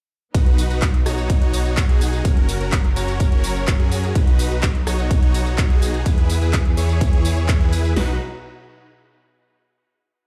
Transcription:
0.34 detuned saw bass B1, string section F#3 B3 D#4, supersaw synth D#4 F#4 B4, kick, closed hi-hat, ride, tambourine
0.46 closed hi-hat
0.58 open hi-hat, tambourine
0.70 detuned saw bass B1, supersaw synth D#4 F#4 B4, closed hi-hat, tambourine
0.82 kick, clap, closed hi-hat, ride, tambourine
0.94 closed hi-hat
1.06 detuned saw bass B1, supersaw synth D#4 F#4 C#5, cross-stick, open hi-hat, tambourine
1.18 closed hi-hat, tambourine
1.30 kick, closed hi-hat, ride, tambourine
1.41 detuned saw bass B1, supersaw synth D#4 F#4 C#5, closed hi-hat
1.54 open hi-hat, tambourine
1.65 closed hi-hat, tambourine
1.77 kick, clap, closed hi-hat, ride, tambourine
1.89 detuned saw bass B1, supersaw synth D#4 F#4 G#4, closed hi-hat
2.01 open hi-hat, tambourine
2.13 closed hi-hat, tambourine
2.25 detuned saw bass F#1, string section F#3 C#4 A#4, supersaw synth C#4 F#4 A#4, kick, closed hi-hat, ride, tambourine
2.37 closed hi-hat
2.49 open hi-hat, tambourine
2.61 detuned saw bass F#1, supersaw synth C#4 F#4 A#4, closed hi-hat, tambourine
2.72 kick, clap, closed hi-hat, ride, tambourine
2.84 closed hi-hat
2.96 detuned saw bass F#1, supersaw synth C#4 F#4 C#5, open hi-hat, tambourine
3.08 closed hi-hat, tambourine
3.20 kick, closed hi-hat, ride, tambourine
3.32 detuned saw bass F#1, supersaw synth C#4 F#4 C#5, closed hi-hat
3.44 open hi-hat, tambourine
3.56 closed hi-hat, tambourine
3.68 kick, clap, closed hi-hat, ride, tambourine
3.80 detuned saw bass F#2, supersaw synth C#4 F#4 G#4, closed hi-hat
3.92 open hi-hat, tambourine
4.04 closed hi-hat, tambourine
4.15 detuned saw bass B1, string section F#3 B3 D#4, supersaw synth D#4 F#4 B4, kick, closed hi-hat, ride, tambourine
4.27 closed hi-hat
4.39 open hi-hat, tambourine
4.51 detuned saw bass B1, supersaw synth D#4 F#4 B4, closed hi-hat, tambourine
4.63 kick, clap, closed hi-hat, ride, tambourine
4.75 closed hi-hat
4.87 detuned saw bass B1, supersaw synth D#4 F#4 C#5, cross-stick, open hi-hat, tambourine
4.99 closed hi-hat, tambourine
5.11 kick, closed hi-hat, ride, tambourine
5.23 detuned saw bass B1, supersaw synth D#4 F#4 C#5, closed hi-hat
5.34 open hi-hat, tambourine
5.46 closed hi-hat, tambourine
5.58 kick, clap, closed hi-hat, ride, tambourine
5.70 detuned saw bass B1, supersaw synth D#4 F#4 G#4, closed hi-hat
5.82 open hi-hat, tambourine
5.94 closed hi-hat, tambourine
6.06 detuned saw bass E2, string section E3 G#4, supersaw synth E4 G#4 B4, kick, closed hi-hat, ride, tambourine
6.18 closed hi-hat
6.30 open hi-hat, tambourine
6.42 detuned saw bass E2, supersaw synth E4 G#4 B4, tambourine
6.53 kick, clap, closed hi-hat, ride, tambourine
6.65 closed hi-hat
6.77 detuned saw bass E2, supersaw synth E4 G#4 C#5, open hi-hat, tambourine
6.89 closed hi-hat, tambourine
7.01 kick, closed hi-hat, ride, tambourine
7.13 detuned saw bass E2, supersaw synth E4 G#4 C#5, closed hi-hat
7.25 open hi-hat, tambourine
7.37 closed hi-hat, tambourine
7.49 kick, clap, closed hi-hat, ride, tambourine
7.61 detuned saw bass E2, supersaw synth E4 G#4 B4, closed hi-hat
7.73 open hi-hat, tambourine
7.84 closed hi-hat, tambourine
7.96 detuned saw bass B1, string section B2 F#3 D#4, supersaw synth D#4 F#4 B4, snare, open hi-hat

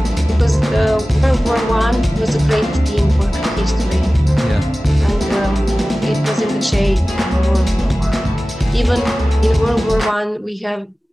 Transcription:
Already playing: sub bass A1, tonewheel organ D3 F3 A3 C4 E5, picked electric bass G3
0.05 string section F3 C4 D4 E4, snare, tambourine
0.17 sub bass D2, picked electric bass F3, closed hi-hat, tambourine
0.28 sub bass D2, picked electric bass G3, snare, tambourine
0.40 picked electric bass D3, string section F3 C4 D4 E4, kick, closed hi-hat
0.52 picked electric bass D3, soft synth lead C5, tambourine
0.63 soft synth lead C5, snare, clap, closed hi-hat, tambourine
0.76 sub bass F2, string section F3 C4 D4 F4, kick, tambourine
0.87 picked electric bass C4, closed hi-hat
0.99 tambourine
1.10 sub bass D2, picked electric bass D3, string section F3 C4 D4 E4, kick, open hi-hat, tambourine
1.22 tambourine
1.34 sub bass D1, snare, closed hi-hat
1.45 string section F3 C4 D4 E4, soft synth lead A4, snare, tambourine
1.57 soft synth lead A4, snare, clap, closed hi-hat, tambourine
1.68 sub bass A1, string section F3 C4 D4 E4, picked electric bass G3, soft synth lead F4, snare, tambourine
1.81 closed hi-hat
1.92 string section F3 C4 D4 E4, snare, tambourine
2.03 sub bass D1, picked electric bass F3, kick, closed hi-hat, tambourine
2.16 picked electric bass G3, snare, tambourine
2.27 picked electric bass D3, string section F3 C4 D4 E4, snare, closed hi-hat
2.39 sub bass C2, picked electric bass D3, closed hi-hat, tambourine
2.51 clap, closed hi-hat, tambourine
2.62 string section F3 C4 D4 F4, snare, closed hi-hat, tambourine
2.73 sub bass D2, picked electric bass C4, closed hi-hat
2.86 closed hi-hat, tambourine
2.98 sub bass D2, picked electric bass D3, string section F3 C4 D4 E4, kick, closed hi-hat, tambourine
3.10 snare, tambourine
3.21 sub bass D1, closed hi-hat
3.33 string section F3 C4 D4 E4, snare, tambourine
3.44 snare, clap, closed hi-hat, tambourine
3.56 sub bass A1, string section F3 C4 D4 E4, picked electric bass G3, soft synth lead A4, closed hi-hat, tambourine
3.68 soft synth lead A4, closed hi-hat
3.80 string section F3 C4 D4 E4, snare, tambourine
3.91 sub bass D2, picked electric bass F3, closed hi-hat, tambourine
4.03 sub bass D2, picked electric bass G3, snare, tambourine
4.14 picked electric bass D3, string section F3 C4 D4 E4, kick, closed hi-hat
4.27 picked electric bass D3, soft synth lead C5, tambourine
4.38 soft synth lead C5, snare, clap, closed hi-hat, tambourine
4.50 sub bass F2, string section F3 C4 D4 F4, kick, tambourine
4.62 picked electric bass C4, closed hi-hat
4.74 tambourine
4.85 sub bass D2, picked electric bass D3, string section F3 C4 D4 E4, soft synth lead A4, kick, open hi-hat, tambourine
4.97 soft synth lead A4, tambourine
5.08 sub bass D1, snare, closed hi-hat
5.20 string section F3 C4 D4 E4, soft synth lead G4, snare, tambourine
5.32 snare, clap, closed hi-hat, tambourine
5.44 sub bass A1, string section F3 C4 D4 E4, picked electric bass G3, snare, tambourine
5.56 closed hi-hat
5.67 string section F3 C4 D4 E4, soft synth lead G4, snare, tambourine
5.79 picked electric bass F3, soft synth lead G4, snare, closed hi-hat, tambourine
5.90 picked electric bass G3, snare, closed hi-hat, tambourine
6.02 picked electric bass D3, string section F3 C4 D4 E4, snare, closed hi-hat
6.14 picked electric bass D3, tambourine
6.26 clap, closed hi-hat, tambourine
6.38 string section F3 C4 D4 F4, snare, tambourine
6.49 picked electric bass C4, closed hi-hat
6.61 snare, tambourine
6.72 sub bass F#1, tonewheel organ C#3 E3 F#3 A3, picked electric bass F#3, string section A3 E4 F#4 G#4, kick, closed hi-hat, tambourine
6.85 snare, tambourine
6.96 sub bass F#2, closed hi-hat
7.08 string section A3 E4 F#4 G#4, snare, tambourine
7.19 snare, clap, closed hi-hat, tambourine
7.31 sub bass C#2, string section A3 E4 F#4 G#4, picked electric bass B3, soft synth lead C#5, closed hi-hat, tambourine
7.43 soft synth lead C#5, closed hi-hat
7.54 string section A3 E4 F#4 G#4, snare, tambourine
7.66 sub bass F#1, picked electric bass A3, closed hi-hat, tambourine
7.78 sub bass F#1, picked electric bass B3, snare, tambourine
7.90 picked electric bass F#3, string section A3 E4 F#4 G#4, kick, closed hi-hat
8.02 picked electric bass F#3, soft synth lead E5, tambourine
8.13 soft synth lead E5, snare, clap, closed hi-hat, tambourine
8.25 sub bass A1, string section A3 E4 F#4 A4, kick, tambourine
8.37 picked electric bass E4, closed hi-hat
8.49 tambourine
8.60 sub bass F#1, picked electric bass F#3, string section A3 E4 F#4 G#4, kick, open hi-hat, tambourine
8.72 tambourine
8.84 sub bass F#2, snare, closed hi-hat
8.96 string section A3 E4 F#4 G#4, soft synth lead C#5, snare, tambourine
9.07 soft synth lead C#5, snare, clap, closed hi-hat, tambourine
9.18 sub bass C#2, string section A3 E4 F#4 G#4, picked electric bass B3, soft synth lead A4, snare, tambourine
9.31 closed hi-hat
9.43 string section A3 E4 F#4 G#4, snare, tambourine
9.54 sub bass F#2, picked electric bass A3, kick, closed hi-hat, tambourine
9.66 picked electric bass B3, snare, tambourine
9.77 picked electric bass F#3, string section A3 E4 F#4 G#4, snare, closed hi-hat
9.90 sub bass E1, picked electric bass F#3, closed hi-hat, tambourine
10.01 clap, closed hi-hat, tambourine

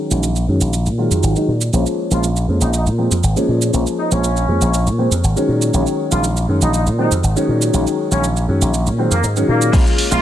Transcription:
0.11 slap bass A#1, grand piano D#3 F#3 G#3 C#4, cabasa
0.23 cabasa
0.36 cabasa
0.48 slap bass F#2, grand piano D#3 F#3 G#3 C#4
0.61 slap bass A#1, cabasa
0.73 cabasa
0.86 slap bass A#2, cabasa
0.98 grand piano D#3 F#3 G#3 F4
1.11 slap bass F2, cabasa
1.23 slap bass G#1, cabasa
1.36 grand piano D#3 F#3 G#3 D#4, cabasa
1.48 slap bass A#2
1.61 cabasa
1.73 slap bass A#1, grand piano F3 G#3 A#3 C#4, cabasa
1.86 cabasa
2.11 slap bass A#1, grand piano F3 G#3 A#3 C#4, horn section F4, cabasa
2.23 cabasa
2.36 cabasa
2.48 slap bass F2, grand piano F3 G#3 A#3 C#4
2.61 slap bass A#1, horn section D#4, cabasa
2.74 horn section D#4, cabasa
2.86 slap bass A#2, cabasa
2.98 grand piano F3 G#3 A#3 C4
3.11 slap bass F2, cabasa
3.23 slap bass G#1, cabasa
3.36 grand piano F3 G#3 A#3 C#4, cabasa
3.48 slap bass A#2
3.62 cabasa
3.73 slap bass A#1, grand piano F3 G#3 A#3 C#4, cabasa
3.87 cabasa
3.98 horn section D#4
4.11 slap bass A#1, grand piano F3 G#3 A#3 C#4, horn section C#4, cabasa
4.24 cabasa
4.37 cabasa
4.48 slap bass F2, grand piano F3 G#3 A#3 C#4
4.61 slap bass A#1, cabasa
4.74 cabasa
4.86 slap bass A#2, cabasa
4.98 grand piano F3 G#3 A#3 C4
5.11 slap bass F2, cabasa
5.24 slap bass G#1, cabasa
5.36 grand piano D#3 F#3 G#3 C#4, cabasa
5.49 slap bass A#2
5.62 cabasa
5.73 slap bass A#1, grand piano D#3 F#3 G#3 C#4, cabasa
5.87 cabasa
6.11 slap bass A#1, grand piano D#3 F#3 G#3 C#4, horn section F4, cabasa
6.24 cabasa
6.37 cabasa
6.48 slap bass F#2, grand piano D#3 F#3 G#3 C#4
6.61 slap bass A#1, horn section D#4, cabasa
6.74 horn section D#4, cabasa
6.86 slap bass A#2, cabasa
6.98 grand piano D#3 F#3 G#3 C4, horn section D#4
7.12 slap bass F2, cabasa
7.23 slap bass G#1, cabasa
7.36 grand piano D#3 F#3 G#3 C#4, cabasa
7.49 slap bass A#2
7.62 cabasa
7.73 slap bass A#1, grand piano D#3 F#3 G#3 C#4, cabasa
7.87 cabasa
8.11 slap bass A#1, grand piano D#3 F#3 G#3 C#4, horn section C#4, cabasa
8.24 cabasa
8.37 cabasa
8.48 slap bass F#2, grand piano D#3 F#3 G#3 C#4
8.61 slap bass A#1, cabasa
8.74 cabasa
8.86 slap bass A#2, cabasa
8.98 grand piano D#3 F#3 G#3 C4
9.11 slap bass F2, horn section A#3, cabasa
9.24 slap bass G#2, cabasa
9.36 grand piano D#3 F#3 G#3 C#4, cabasa
9.48 slap bass A#2, horn section A#3
9.62 cabasa
9.73 slap bass A#1, grand piano G#3 A#3 C#4 F4, kick, crash, cabasa
9.87 cabasa
9.98 open hi-hat
10.11 slap bass A#1, grand piano G#3 A#3 C#4 F4, horn section F4, cabasa

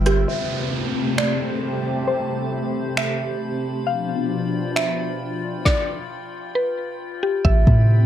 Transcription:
Already playing: 808-style bass G1, analog synth pad D3 G3 B3 E5, synth texture F4 G5 B5
0.06 synth pluck G4, cross-stick, closed hi-hat
0.28 analog synth pad C3 A3 C4 G4, synth texture G4 C5 A5 B5, synth pluck E5, downlifter
1.18 synth pluck D5, finger snap
2.07 synth pluck C5
2.97 synth pluck E5, finger snap
3.87 analog synth pad B2 F3 D4, synth texture F4 G5, synth pluck F5
4.76 synth pluck E5, finger snap
5.65 synth pluck D5, kick, snare
6.55 synth pluck B4
7.23 synth pluck G4
7.45 808-style bass A1, analog synth pad C3 A3 C4 G4, synth texture C4 G5 B5, synth pluck E5, kick
7.67 808-style bass A2, kick

